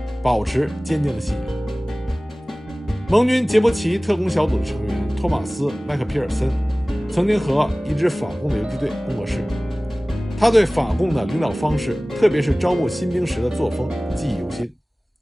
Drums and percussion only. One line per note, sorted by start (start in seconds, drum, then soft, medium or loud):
0.07 snare soft
0.27 kick soft
0.27 snare soft
0.47 kick medium
0.47 cross-stick medium
0.47 snare soft
0.67 snare soft
0.87 snare soft
1.07 kick soft
1.07 cross-stick medium
1.07 snare soft
1.27 kick medium
1.27 snare soft
1.47 snare soft
1.67 cross-stick medium
1.67 snare soft
1.88 kick soft
1.88 snare soft
2.08 kick medium
2.08 snare soft
2.29 snare soft
2.48 cross-stick medium
2.48 snare soft
2.68 kick soft
2.68 snare soft
2.88 kick medium
2.88 snare soft
3.08 cross-stick medium
3.08 snare soft
3.28 snare soft
3.48 kick soft
3.48 snare soft
3.68 kick medium
3.68 cross-stick medium
3.68 snare soft
3.88 snare soft
4.08 snare soft
4.28 kick soft
4.28 cross-stick medium
4.28 snare soft
4.48 kick medium
4.48 snare soft
4.68 snare soft
4.88 cross-stick medium
4.88 snare soft
5.08 kick soft
5.08 snare soft
5.28 kick medium
5.28 snare soft
5.48 snare soft
5.68 cross-stick medium
5.68 snare soft
5.88 kick soft
5.88 snare soft
6.08 kick soft
6.08 snare soft
6.29 cross-stick medium
6.29 snare soft
6.49 snare soft
6.68 kick soft
6.68 snare soft
6.88 kick medium
6.88 cross-stick medium
6.88 snare soft
7.08 snare soft
7.29 snare soft
7.48 kick soft
7.48 cross-stick medium
7.48 snare soft
7.68 kick medium
7.68 snare soft
7.88 snare soft
8.08 cross-stick medium
8.08 snare soft
8.29 kick soft
8.29 snare soft
8.49 kick medium
8.49 snare soft
8.69 snare soft
8.89 cross-stick medium
8.89 snare soft
9.09 kick soft
9.09 snare soft
9.29 kick medium
9.29 snare soft
9.49 cross-stick medium
9.49 snare soft
9.69 snare soft
9.89 kick soft
9.89 snare soft
10.09 kick medium
10.09 cross-stick medium
10.09 snare soft
10.30 snare soft
10.49 snare soft
10.69 kick soft
10.69 cross-stick medium
10.69 snare soft
10.89 kick medium
10.89 snare soft
11.09 snare soft
11.29 cross-stick medium
11.29 snare soft
11.49 kick soft
11.49 snare soft
11.70 kick medium
11.70 snare soft
11.89 snare soft
12.10 cross-stick medium
12.10 snare soft
12.30 kick soft
12.30 snare soft
12.49 kick medium
12.49 snare soft
12.69 cross-stick medium
12.69 snare soft
12.90 snare soft
13.10 kick soft
13.10 snare soft
13.30 kick medium
13.30 cross-stick medium
13.30 snare soft
13.50 snare soft
13.70 snare soft
13.90 kick soft
13.90 cross-stick medium
13.90 snare soft
14.10 kick medium
14.10 snare soft
14.30 snare soft
14.50 cross-stick medium
14.50 snare soft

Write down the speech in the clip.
保持坚定的信仰。盟军杰波奇特工小组的成员托马斯·麦克皮尔森曾经和一支法共的游击队共过事，他对法共的领导方式，特别是招募新兵时的作风记忆犹新。